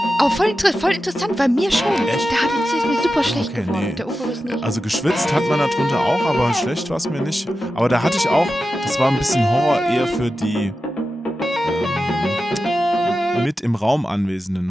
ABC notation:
X:1
M:4/4
L:1/8
Q:"Swing" 1/4=142
K:Eb
V:1 name="Lead electric guitar"
b z6 z | (3[F_d] [_DB] B- B4- B z | z8 | (3[F_d] [=DB] B- B4- B z |
z6 (3_d B A | (3_d A A (3d A A F4 | z6 (3_d B B | (3_d A A (3d A A F4 |]
V:2 name="Clean electric guitar" clef=bass
[B,,F,] [B,,F,] [B,,G,] [B,,G,] [B,,F,] [B,,F,] [B,,G,] [B,,G,] | [E,B,] [E,B,] [E,C] [E,C] [E,B,] [E,B,] [E,C] [E,C] | [E,B,] [E,B,] [E,C] [E,C] [E,B,] [E,B,] [E,C] [E,C] | [B,,F,] [B,,F,] [B,,G,] [B,,G,] [B,,F,] [B,,F,] [B,,G,] [B,,G,] |
[B,,F,] [B,,F,] [B,,G,] [B,,G,] [B,,F,] [B,,F,] [B,,G,] [B,,G,] | [F,,C,] [F,,C,] [F,,D,] [F,,D,] [F,,C,] [F,,C,] [F,,D,] [F,,D,] | [E,B,] [E,B,] [E,C] [E,C] [E,B,] [E,B,] [E,C] [E,C] | [B,,F,] [B,,F,] [B,,G,] [B,,G,] [B,,F,] [B,,F,] [B,,G,] [B,,G,] |]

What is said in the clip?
Aber voll, inter voll, interessant, weil mir schon. Echt? Der HTC ist mir super ah, schlecht okay, geworden, nee. mit der Oculus nicht. Also geschwitzt hat man darunter auch, aber schlecht war es mir nicht. Mhm. Aber da hatte ich auch, das war ein bisschen Horror eher für die ähm, mit im Raum Anwesenden.